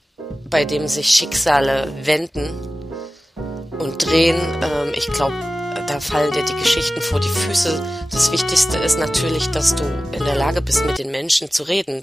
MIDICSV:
0, 0, Header, 1, 6, 480
1, 0, Start_track
1, 0, Tempo, 339943
1, 1401, Time_signature, 3, 2, 24, 8
1, 15485, End_track
2, 0, Start_track
2, 0, Title_t, "Alto saxophone"
2, 0, Program_c, 0, 65
2, 5754, Note_on_c, 0, 68, 87
2, 5887, Note_off_c, 0, 68, 0
2, 6054, Note_on_c, 0, 66, 92
2, 6532, Note_on_c, 0, 70, 95
2, 6553, Note_off_c, 0, 66, 0
2, 7003, Note_off_c, 0, 70, 0
2, 7010, Note_on_c, 0, 70, 85
2, 7188, Note_on_c, 0, 68, 93
2, 7209, Note_off_c, 0, 70, 0
2, 7481, Note_on_c, 0, 66, 90
2, 7503, Note_off_c, 0, 68, 0
2, 7654, Note_on_c, 0, 65, 94
2, 7675, Note_off_c, 0, 66, 0
2, 8438, Note_off_c, 0, 65, 0
2, 8624, Note_on_c, 0, 68, 94
2, 8902, Note_off_c, 0, 68, 0
2, 8916, Note_on_c, 0, 66, 101
2, 9361, Note_off_c, 0, 66, 0
2, 9404, Note_on_c, 0, 70, 97
2, 9845, Note_off_c, 0, 70, 0
2, 9889, Note_on_c, 0, 70, 88
2, 10070, Note_on_c, 0, 68, 90
2, 10091, Note_off_c, 0, 70, 0
2, 10365, Note_off_c, 0, 68, 0
2, 10387, Note_on_c, 0, 66, 83
2, 10573, Note_on_c, 0, 65, 83
2, 10595, Note_off_c, 0, 66, 0
2, 11336, Note_off_c, 0, 65, 0
2, 11519, Note_on_c, 0, 68, 84
2, 11789, Note_off_c, 0, 68, 0
2, 11845, Note_on_c, 0, 66, 93
2, 12336, Note_on_c, 0, 69, 97
2, 12357, Note_off_c, 0, 66, 0
2, 12777, Note_off_c, 0, 69, 0
2, 12785, Note_on_c, 0, 69, 78
2, 12957, Note_on_c, 0, 68, 86
2, 12978, Note_off_c, 0, 69, 0
2, 13247, Note_off_c, 0, 68, 0
2, 13278, Note_on_c, 0, 66, 83
2, 13451, Note_on_c, 0, 64, 85
2, 13472, Note_off_c, 0, 66, 0
2, 14213, Note_off_c, 0, 64, 0
2, 14410, Note_on_c, 0, 68, 76
2, 14673, Note_off_c, 0, 68, 0
2, 15189, Note_on_c, 0, 69, 107
2, 15328, Note_off_c, 0, 69, 0
2, 15362, Note_on_c, 0, 66, 102
2, 15485, Note_off_c, 0, 66, 0
2, 15485, End_track
3, 0, Start_track
3, 0, Title_t, "Upright piano"
3, 0, Program_c, 1, 0
3, 257, Note_on_c, 1, 58, 39
3, 269, Note_on_c, 1, 63, 38
3, 274, Note_on_c, 1, 68, 39
3, 281, Note_on_c, 1, 72, 46
3, 417, Note_off_c, 1, 58, 0
3, 423, Note_off_c, 1, 63, 0
3, 426, Note_off_c, 1, 68, 0
3, 429, Note_off_c, 1, 72, 0
3, 744, Note_on_c, 1, 56, 59
3, 747, Note_on_c, 1, 61, 55
3, 760, Note_on_c, 1, 66, 53
3, 763, Note_on_c, 1, 72, 67
3, 1365, Note_off_c, 1, 56, 0
3, 1366, Note_off_c, 1, 61, 0
3, 1372, Note_off_c, 1, 66, 0
3, 1374, Note_off_c, 1, 72, 0
3, 1693, Note_on_c, 1, 56, 58
3, 1700, Note_on_c, 1, 61, 47
3, 1711, Note_on_c, 1, 70, 59
3, 1712, Note_on_c, 1, 66, 47
3, 1856, Note_off_c, 1, 56, 0
3, 1860, Note_off_c, 1, 61, 0
3, 1865, Note_off_c, 1, 70, 0
3, 1866, Note_off_c, 1, 66, 0
3, 2164, Note_on_c, 1, 56, 55
3, 2174, Note_on_c, 1, 61, 50
3, 2178, Note_on_c, 1, 66, 48
3, 2193, Note_on_c, 1, 70, 61
3, 2795, Note_off_c, 1, 56, 0
3, 2800, Note_off_c, 1, 61, 0
3, 2803, Note_off_c, 1, 66, 0
3, 2810, Note_off_c, 1, 70, 0
3, 3317, Note_on_c, 1, 54, 50
3, 3326, Note_on_c, 1, 60, 40
3, 3337, Note_on_c, 1, 65, 37
3, 3341, Note_on_c, 1, 68, 48
3, 4049, Note_off_c, 1, 54, 0
3, 4053, Note_off_c, 1, 60, 0
3, 4059, Note_off_c, 1, 65, 0
3, 4061, Note_off_c, 1, 68, 0
3, 4097, Note_on_c, 1, 58, 52
3, 4110, Note_on_c, 1, 63, 51
3, 4113, Note_on_c, 1, 68, 49
3, 4124, Note_on_c, 1, 72, 55
3, 4260, Note_off_c, 1, 58, 0
3, 4266, Note_off_c, 1, 63, 0
3, 4268, Note_off_c, 1, 68, 0
3, 4273, Note_off_c, 1, 72, 0
3, 4750, Note_on_c, 1, 56, 52
3, 4759, Note_on_c, 1, 61, 49
3, 4769, Note_on_c, 1, 66, 48
3, 4779, Note_on_c, 1, 70, 55
3, 5036, Note_off_c, 1, 56, 0
3, 5040, Note_off_c, 1, 61, 0
3, 5045, Note_off_c, 1, 66, 0
3, 5050, Note_off_c, 1, 70, 0
3, 5246, Note_on_c, 1, 54, 54
3, 5259, Note_on_c, 1, 60, 46
3, 5261, Note_on_c, 1, 65, 48
3, 5273, Note_on_c, 1, 68, 61
3, 5695, Note_off_c, 1, 54, 0
3, 5703, Note_off_c, 1, 60, 0
3, 5711, Note_off_c, 1, 65, 0
3, 5716, Note_off_c, 1, 68, 0
3, 5716, Note_on_c, 1, 54, 60
3, 5724, Note_on_c, 1, 60, 54
3, 5732, Note_on_c, 1, 65, 52
3, 5737, Note_on_c, 1, 68, 63
3, 5999, Note_off_c, 1, 54, 0
3, 6003, Note_off_c, 1, 60, 0
3, 6007, Note_off_c, 1, 65, 0
3, 6009, Note_off_c, 1, 68, 0
3, 6211, Note_on_c, 1, 58, 61
3, 6219, Note_on_c, 1, 63, 49
3, 6226, Note_on_c, 1, 68, 52
3, 6234, Note_on_c, 1, 72, 59
3, 6486, Note_off_c, 1, 58, 0
3, 6490, Note_off_c, 1, 63, 0
3, 6494, Note_off_c, 1, 68, 0
3, 6498, Note_off_c, 1, 72, 0
3, 10364, Note_on_c, 1, 56, 58
3, 10372, Note_on_c, 1, 61, 55
3, 10379, Note_on_c, 1, 66, 58
3, 10383, Note_on_c, 1, 70, 66
3, 10512, Note_off_c, 1, 56, 0
3, 10516, Note_off_c, 1, 61, 0
3, 10520, Note_off_c, 1, 66, 0
3, 10521, Note_off_c, 1, 70, 0
3, 10819, Note_on_c, 1, 54, 67
3, 10826, Note_on_c, 1, 60, 60
3, 10835, Note_on_c, 1, 65, 56
3, 10849, Note_on_c, 1, 68, 71
3, 10979, Note_off_c, 1, 54, 0
3, 10983, Note_off_c, 1, 60, 0
3, 10987, Note_off_c, 1, 65, 0
3, 10994, Note_off_c, 1, 68, 0
3, 11475, Note_on_c, 1, 52, 58
3, 11480, Note_on_c, 1, 57, 51
3, 11488, Note_on_c, 1, 62, 51
3, 11489, Note_on_c, 1, 68, 62
3, 11756, Note_off_c, 1, 52, 0
3, 11759, Note_off_c, 1, 57, 0
3, 11763, Note_off_c, 1, 62, 0
3, 11763, Note_off_c, 1, 68, 0
3, 12265, Note_on_c, 1, 52, 72
3, 12269, Note_on_c, 1, 57, 59
3, 12280, Note_on_c, 1, 62, 69
3, 12290, Note_on_c, 1, 69, 79
3, 12884, Note_off_c, 1, 52, 0
3, 12886, Note_off_c, 1, 57, 0
3, 12891, Note_off_c, 1, 62, 0
3, 12896, Note_off_c, 1, 69, 0
3, 12921, Note_on_c, 1, 59, 53
3, 12922, Note_on_c, 1, 54, 52
3, 12930, Note_on_c, 1, 64, 53
3, 12941, Note_on_c, 1, 69, 63
3, 13198, Note_off_c, 1, 59, 0
3, 13199, Note_off_c, 1, 54, 0
3, 13203, Note_off_c, 1, 64, 0
3, 13208, Note_off_c, 1, 69, 0
3, 13699, Note_on_c, 1, 54, 67
3, 13705, Note_on_c, 1, 59, 66
3, 13707, Note_on_c, 1, 64, 70
3, 13722, Note_on_c, 1, 66, 81
3, 14320, Note_off_c, 1, 54, 0
3, 14323, Note_off_c, 1, 59, 0
3, 14324, Note_off_c, 1, 64, 0
3, 14331, Note_off_c, 1, 66, 0
3, 14649, Note_on_c, 1, 54, 69
3, 14657, Note_on_c, 1, 59, 67
3, 14662, Note_on_c, 1, 64, 66
3, 14668, Note_on_c, 1, 69, 80
3, 14812, Note_off_c, 1, 54, 0
3, 14816, Note_off_c, 1, 59, 0
3, 14819, Note_off_c, 1, 64, 0
3, 14821, Note_off_c, 1, 69, 0
3, 15141, Note_on_c, 1, 52, 59
3, 15144, Note_on_c, 1, 57, 57
3, 15152, Note_on_c, 1, 62, 59
3, 15161, Note_on_c, 1, 68, 71
3, 15297, Note_off_c, 1, 52, 0
3, 15299, Note_off_c, 1, 57, 0
3, 15303, Note_off_c, 1, 62, 0
3, 15307, Note_off_c, 1, 68, 0
3, 15485, End_track
4, 0, Start_track
4, 0, Title_t, "Upright bass"
4, 0, Program_c, 2, 32
4, 429, Note_on_c, 2, 34, 71
4, 1203, Note_off_c, 2, 34, 0
4, 1877, Note_on_c, 2, 34, 64
4, 2647, Note_off_c, 2, 34, 0
4, 3319, Note_on_c, 2, 34, 70
4, 4089, Note_off_c, 2, 34, 0
4, 4762, Note_on_c, 2, 34, 65
4, 5531, Note_off_c, 2, 34, 0
4, 5728, Note_on_c, 2, 39, 82
4, 6630, Note_off_c, 2, 39, 0
4, 6681, Note_on_c, 2, 38, 66
4, 7129, Note_off_c, 2, 38, 0
4, 7173, Note_on_c, 2, 34, 86
4, 8381, Note_off_c, 2, 34, 0
4, 8429, Note_on_c, 2, 40, 59
4, 8584, Note_off_c, 2, 40, 0
4, 8592, Note_on_c, 2, 39, 75
4, 9501, Note_off_c, 2, 39, 0
4, 9562, Note_on_c, 2, 46, 72
4, 10009, Note_off_c, 2, 46, 0
4, 10035, Note_on_c, 2, 42, 80
4, 11250, Note_off_c, 2, 42, 0
4, 11478, Note_on_c, 2, 35, 80
4, 12691, Note_off_c, 2, 35, 0
4, 12751, Note_on_c, 2, 33, 65
4, 12910, Note_off_c, 2, 33, 0
4, 12921, Note_on_c, 2, 35, 87
4, 14132, Note_off_c, 2, 35, 0
4, 14182, Note_on_c, 2, 33, 61
4, 14344, Note_off_c, 2, 33, 0
4, 14351, Note_on_c, 2, 35, 85
4, 15485, Note_off_c, 2, 35, 0
4, 15485, End_track
5, 0, Start_track
5, 0, Title_t, "Muted upright bass strokes"
5, 11314, Note_on_c, 9, 29, 36
5, 11455, Note_off_c, 9, 29, 0
5, 15485, End_track
6, 0, Start_track
6, 0, Title_t, "Drums"
6, 5723, Note_on_c, 9, 46, 39
6, 5864, Note_off_c, 9, 46, 0
6, 6207, Note_on_c, 9, 42, 46
6, 6348, Note_off_c, 9, 42, 0
6, 6511, Note_on_c, 9, 38, 70
6, 6511, Note_on_c, 9, 51, 65
6, 6652, Note_off_c, 9, 38, 0
6, 6652, Note_off_c, 9, 51, 0
6, 7163, Note_on_c, 9, 46, 34
6, 7304, Note_off_c, 9, 46, 0
6, 7641, Note_on_c, 9, 42, 50
6, 7783, Note_off_c, 9, 42, 0
6, 7956, Note_on_c, 9, 46, 32
6, 8097, Note_off_c, 9, 46, 0
6, 8125, Note_on_c, 9, 46, 40
6, 8266, Note_off_c, 9, 46, 0
6, 8604, Note_on_c, 9, 46, 39
6, 8745, Note_off_c, 9, 46, 0
6, 9086, Note_on_c, 9, 42, 45
6, 9227, Note_off_c, 9, 42, 0
6, 9388, Note_on_c, 9, 38, 69
6, 9388, Note_on_c, 9, 51, 64
6, 9529, Note_off_c, 9, 38, 0
6, 9529, Note_off_c, 9, 51, 0
6, 10044, Note_on_c, 9, 46, 36
6, 10185, Note_off_c, 9, 46, 0
6, 10526, Note_on_c, 9, 42, 47
6, 10667, Note_off_c, 9, 42, 0
6, 11008, Note_on_c, 9, 46, 42
6, 11149, Note_off_c, 9, 46, 0
6, 11313, Note_on_c, 9, 36, 54
6, 11454, Note_off_c, 9, 36, 0
6, 11488, Note_on_c, 9, 46, 38
6, 11629, Note_off_c, 9, 46, 0
6, 11959, Note_on_c, 9, 42, 44
6, 12101, Note_off_c, 9, 42, 0
6, 12272, Note_on_c, 9, 36, 77
6, 12277, Note_on_c, 9, 51, 62
6, 12413, Note_off_c, 9, 36, 0
6, 12418, Note_off_c, 9, 51, 0
6, 12925, Note_on_c, 9, 46, 38
6, 13067, Note_off_c, 9, 46, 0
6, 13398, Note_on_c, 9, 46, 43
6, 13539, Note_off_c, 9, 46, 0
6, 13879, Note_on_c, 9, 42, 56
6, 14020, Note_off_c, 9, 42, 0
6, 14186, Note_on_c, 9, 46, 41
6, 14327, Note_off_c, 9, 46, 0
6, 14356, Note_on_c, 9, 46, 42
6, 14497, Note_off_c, 9, 46, 0
6, 14840, Note_on_c, 9, 42, 50
6, 14981, Note_off_c, 9, 42, 0
6, 15154, Note_on_c, 9, 46, 35
6, 15296, Note_off_c, 9, 46, 0
6, 15325, Note_on_c, 9, 46, 42
6, 15466, Note_off_c, 9, 46, 0
6, 15485, End_track
0, 0, End_of_file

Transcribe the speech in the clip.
bei dem sich Schicksale wenden und drehen, ähm, ich glaube, da fallen dir die Geschichten vor die Füße. Das Wichtigste ist natürlich, dass du in der Lage bist, mit den Menschen zu reden,